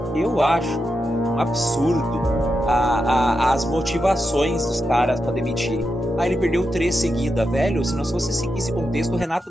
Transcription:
Already playing: synth drone A#1 A#2, analog synth pad A#3 D#4 G#4 C#5
2.23 singing bowl C#5, impact

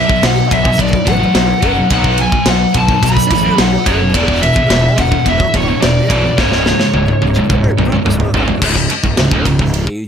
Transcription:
Already playing: lead electric guitar E5
0.09 distorted electric guitar B2 F#3, kick
0.23 picked electric bass B1, distorted electric guitar B2 F#3, lead electric guitar F#5, snare, ride
0.51 picked electric bass B1, distorted electric guitar B2 F#3, lead electric guitar E5, kick, ride
0.65 distorted electric guitar B2 F#3, kick
0.78 picked electric bass B1, distorted electric guitar B2 F#3, lead electric guitar D5, kick, ride
0.93 kick
1.06 picked electric bass A1, distorted electric guitar B2 F#3, lead electric guitar F#5, kick, ride
1.20 distorted electric guitar B2 F#3
1.34 picked electric bass B1, distorted electric guitar B2 F#3, snare, ride
1.62 picked electric bass F#1, distorted electric guitar B2 F#3 B3, kick, ride
1.77 distorted electric guitar B2 F#3
1.90 picked electric bass B1, distorted electric guitar B2 F#3 B3, lead electric guitar F#5, kick, ride
2.04 kick
2.18 distorted electric guitar B2 F#3, lead electric guitar G#5, ride
2.32 distorted electric guitar B2 F#3, kick
2.46 picked electric bass B1, distorted electric guitar B2 F#3, lead electric guitar F#5, snare, ride
2.74 picked electric bass B1, distorted electric guitar B2 F#3, lead electric guitar A5, kick, ride
2.89 distorted electric guitar B2 F#3, kick
3.03 picked electric bass B1, distorted electric guitar B2 F#3, lead electric guitar B5, kick, ride
3.17 kick
3.31 picked electric bass A1, distorted electric guitar B2 F#3, kick, ride
3.45 distorted electric guitar B2 F#3
3.58 picked electric bass B1, distorted electric guitar B2 F#3, lead electric guitar F#5, snare, ride
3.86 picked electric bass F#1, distorted electric guitar B2 F#3 B3, lead electric guitar C#5, kick, ride
4.01 distorted electric guitar B2 F#3
4.14 picked electric bass E1, distorted electric guitar E2 B2 E3, lead electric guitar D5, kick, ride
4.28 kick
4.42 distorted electric guitar E2 B2, lead electric guitar E5, ride
4.56 distorted electric guitar E2 B2, kick
4.69 picked electric bass E1, distorted electric guitar E2 B2, snare, ride
4.97 picked electric bass E1, distorted electric guitar E2 B2, lead electric guitar F#5, kick, ride
5.11 distorted electric guitar E2 B2, kick
5.25 picked electric bass E1, distorted electric guitar E2 B2, kick, ride
5.29 lead electric guitar E5
5.40 kick
5.54 picked electric bass D1, distorted electric guitar E2 B2, lead electric guitar C#5, kick, ride
5.68 distorted electric guitar E2 B2
5.80 picked electric bass E1, distorted electric guitar E2 B2, lead electric guitar D5, snare, ride
6.09 picked electric bass B1, distorted electric guitar E2 B2 E3, kick, ride
6.24 distorted electric guitar E2 B2
6.37 picked electric bass C#1, distorted electric guitar C#2 G#2 C#3, lead electric guitar C#5, kick, snare
6.52 snare
6.65 distorted electric guitar C#2 G#2, snare
6.79 distorted electric guitar C#2 G#2, snare
6.94 picked electric bass C#1, distorted electric guitar C#2 G#2, high tom
7.08 high tom
7.22 picked electric bass C#1, distorted electric guitar C#2 G#2, high tom
7.36 distorted electric guitar C#2 G#2, mid tom
7.49 picked electric bass C#1, distorted electric guitar C#2 G#2, kick, mid tom
7.64 mid tom
7.78 picked electric bass B1, distorted electric guitar C#2 G#2, mid tom
7.92 distorted electric guitar C#2 G#2, mid tom
8.06 picked electric bass C#1, distorted electric guitar C#2 G#2, mid tom
8.20 floor tom
8.34 picked electric bass G#1, distorted electric guitar C#2 G#2 C#3, floor tom
8.48 distorted electric guitar C#2 G#2, floor tom
8.62 picked electric bass C#1, distorted electric guitar C#2, kick, crash
8.76 picked electric bass C#1, distorted electric guitar C#2, kick
8.90 muted picked electric bass stroke, muted distorted electric guitar stroke, ride
9.04 picked electric bass C#1, distorted electric guitar C#2, kick
9.17 picked electric bass C#1, distorted electric guitar C#2, snare, ride
9.31 picked electric bass D1, distorted electric guitar D2, kick
9.45 picked electric bass C#1, distorted electric guitar C#2, kick, ride
9.59 picked electric bass C#1, distorted electric guitar C#2, kick
9.74 ride
9.87 picked electric bass C#1, kick

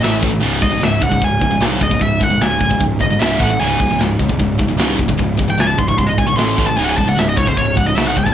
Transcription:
0.00 picked electric bass A1, distorted electric guitar A2 E3 A3, lead electric guitar E5, snare, open hi-hat
0.21 picked electric bass A1, distorted electric guitar A2 E3 A3, kick
0.31 distorted electric guitar A2 E3
0.41 picked electric bass C#1, distorted electric guitar C#2 G#2 C#3, crash
0.60 picked electric bass C#1, distorted electric guitar C#2 G#2, lead electric guitar D#5, kick
0.71 distorted electric guitar C#2 G#2
0.81 picked electric bass C#1, distorted electric guitar C#2 G#2, lead electric guitar E5, snare, open hi-hat
1.01 picked electric bass C#2, distorted electric guitar C#2 G#2, lead electric guitar F#5, kick
1.11 distorted electric guitar C#2 G#2, kick
1.21 picked electric bass C#1, distorted electric guitar C#2 G#2, lead electric guitar G#5, kick, open hi-hat
1.41 picked electric bass C#1, distorted electric guitar C#2 G#2, kick
1.51 distorted electric guitar C#2 G#2
1.60 picked electric bass C2, distorted electric guitar C#2 G#2 C#3, snare, open hi-hat
1.80 picked electric bass C#1, distorted electric guitar C#2 G#2, lead electric guitar D#5, kick
1.90 distorted electric guitar C#2 G#2, kick
1.99 picked electric bass C#1, distorted electric guitar C#2 G#2, lead electric guitar E5, kick, open hi-hat
2.20 picked electric bass C#1, distorted electric guitar C#2 G#2, lead electric guitar F#5, kick
2.30 distorted electric guitar C#2 G#2
2.41 picked electric bass C#1, distorted electric guitar C#2 G#2, lead electric guitar G#5, snare, open hi-hat
2.59 picked electric bass C#1, distorted electric guitar C#2 G#2, kick
2.69 distorted electric guitar C#2 G#2, kick
2.80 picked electric bass C#1, distorted electric guitar C#2 G#2, kick, open hi-hat
3.00 picked electric bass G#1, distorted electric guitar C#2 G#2, lead electric guitar D#5, kick
3.10 distorted electric guitar C#2 G#2
3.20 picked electric bass C#1, distorted electric guitar C#2 G#2 C#3, lead electric guitar E5, snare, open hi-hat
3.39 picked electric bass A1, distorted electric guitar A2 E3 A3, lead electric guitar F#5, kick
3.50 distorted electric guitar A2 E3
3.59 picked electric bass C#1, distorted electric guitar C#2 G#2 C#3, lead electric guitar G#5, crash
3.80 picked electric bass C#1, distorted electric guitar C#2 G#2, kick
3.91 distorted electric guitar C#2 G#2
3.99 picked electric bass C#1, distorted electric guitar C#2 G#2, snare, open hi-hat
4.19 picked electric bass C#2, distorted electric guitar C#2 G#2, kick
4.29 distorted electric guitar C#2 G#2, kick
4.40 picked electric bass C#1, distorted electric guitar C#2 G#2, kick, open hi-hat
4.59 picked electric bass C#1, distorted electric guitar C#2 G#2, kick
4.68 distorted electric guitar C#2 G#2
4.77 picked electric bass C2, distorted electric guitar C#2 G#2 C#3, snare, open hi-hat
4.98 picked electric bass C#1, distorted electric guitar C#2 G#2, kick
5.08 distorted electric guitar C#2 G#2, kick
5.18 picked electric bass C#1, distorted electric guitar C#2 G#2, kick, open hi-hat
5.37 picked electric bass C#1, distorted electric guitar C#2 G#2, kick
5.48 distorted electric guitar C#2 G#2, lead electric guitar G5
5.57 picked electric bass C#1, distorted electric guitar C#2 G#2, lead electric guitar G#5, snare, open hi-hat
5.68 lead electric guitar A5
5.78 picked electric bass C#1, distorted electric guitar C#2 G#2, lead electric guitar C6, kick
5.88 distorted electric guitar C#2 G#2, lead electric guitar C#6, kick
5.98 picked electric bass C#1, distorted electric guitar C#2 G#2, lead electric guitar C6, kick, open hi-hat
6.07 lead electric guitar D#5
6.18 picked electric bass C2, distorted electric guitar C#2 G#2, lead electric guitar G#5, kick
6.27 distorted electric guitar C#2 G#2, lead electric guitar C#6
6.36 picked electric bass A1, distorted electric guitar A2 E3 A3, lead electric guitar C6, snare, open hi-hat
6.57 picked electric bass A1, distorted electric guitar A2 E3 A3, kick
6.67 distorted electric guitar A2 E3, lead electric guitar A5
6.77 picked electric bass C#1, distorted electric guitar C#2 G#2 C#3, lead electric guitar G#5, crash
6.84 lead electric guitar F#5
6.89 lead electric guitar G#5
6.97 picked electric bass C#1, distorted electric guitar C#2 G#2, lead electric guitar A5, kick
7.08 distorted electric guitar C#2 G#2, lead electric guitar F#5
7.18 picked electric bass C#1, distorted electric guitar C#2 G#2, lead electric guitar E5, snare, open hi-hat
7.29 lead electric guitar D#5
7.36 picked electric bass C#2, distorted electric guitar C#2 G#2, lead electric guitar C#5, kick
7.46 distorted electric guitar C#2 G#2, lead electric guitar C5, kick
7.57 picked electric bass C#1, distorted electric guitar C#2 G#2, lead electric guitar C#5, kick, open hi-hat
7.77 picked electric bass C#1, distorted electric guitar C#2 G#2, lead electric guitar F#5, kick
7.87 distorted electric guitar C#2 G#2, lead electric guitar D#5
7.96 picked electric bass C2, distorted electric guitar C#2 G#2 C#3, lead electric guitar E5, snare, open hi-hat
8.08 lead electric guitar F#5
8.16 picked electric bass C#1, distorted electric guitar C#2 G#2, lead electric guitar G5, kick
8.26 distorted electric guitar C#2 G#2, lead electric guitar A5, kick

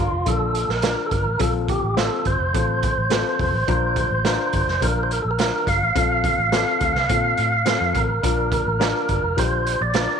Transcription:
Already playing: fingered electric bass G1, tonewheel organ F4
0.12 fingered electric bass F1
0.26 fingered electric bass A#1, upright piano A#3 D4 F4, tonewheel organ A4, kick, closed hi-hat
0.55 closed hi-hat
0.69 fingered electric bass A#1, tonewheel organ A#4, snare
0.82 upright piano D4 F4 A#4, snare, closed hi-hat
1.06 tonewheel organ A4
1.11 fingered electric bass G1, tonewheel organ A#4, kick, closed hi-hat
1.26 fingered electric bass A1
1.39 fingered electric bass A#1, upright piano A#2 C4 F4 A4, tonewheel organ A4, kick, closed hi-hat
1.68 tonewheel organ G4, kick, closed hi-hat
1.83 fingered electric bass A1
1.97 upright piano C4 F4 C5, tonewheel organ A4, snare, closed hi-hat
2.25 fingered electric bass G1, tonewheel organ C5, kick, closed hi-hat
2.40 fingered electric bass F1
2.54 fingered electric bass A1, upright piano C4 F4 A4, kick, closed hi-hat
2.83 kick, closed hi-hat
2.97 fingered electric bass A1
3.10 upright piano C4 F4 A4, snare, closed hi-hat
3.39 fingered electric bass F1, tonewheel organ C5, kick, open hi-hat
3.54 fingered electric bass A1
3.67 fingered electric bass A#1, upright piano A#2 D4 F4 A#4, kick, closed hi-hat
3.96 kick, closed hi-hat
4.11 fingered electric bass A1
4.25 upright piano D4 F4 A#4, snare, closed hi-hat
4.53 fingered electric bass G1, kick, closed hi-hat
4.67 fingered electric bass F1, snare
4.81 fingered electric bass A#1, upright piano D4 F4 A#4, tonewheel organ A#4, kick, closed hi-hat
5.03 tonewheel organ C5
5.11 tonewheel organ A#4, closed hi-hat
5.22 fingered electric bass A#1, tonewheel organ A4
5.31 tonewheel organ A#4
5.39 upright piano D4 F4 A#4, tonewheel organ A#4, snare, closed hi-hat
5.67 fingered electric bass G1, tonewheel organ F5, kick, closed hi-hat
5.82 fingered electric bass A1
5.95 fingered electric bass A#1, upright piano A#2 C4 F4 A4, kick, closed hi-hat
6.24 kick, closed hi-hat
6.38 fingered electric bass A1
6.52 upright piano C4 F4 A4, snare, closed hi-hat
6.81 fingered electric bass D2, kick, closed hi-hat
6.95 fingered electric bass C2, snare
7.09 fingered electric bass A#2, upright piano C4 F4 A4, kick, closed hi-hat
7.37 fingered electric bass A2, closed hi-hat
7.66 upright piano C4 F4 A4, snare, closed hi-hat
7.81 fingered electric bass F2
7.94 fingered electric bass A1, tonewheel organ A#4, kick, closed hi-hat
8.23 fingered electric bass A#1, upright piano A#2 D4 F4 A#4, kick, closed hi-hat
8.52 kick, closed hi-hat
8.66 fingered electric bass A1
8.80 upright piano D4 F4 A#4, snare, closed hi-hat
9.09 fingered electric bass G1, kick, closed hi-hat
9.23 fingered electric bass F1
9.37 fingered electric bass A#1, upright piano D4 F4 G4, tonewheel organ C5, kick, closed hi-hat
9.67 closed hi-hat
9.81 fingered electric bass A#1, tonewheel organ D5
9.94 upright piano D4 F4 A#4, snare, closed hi-hat

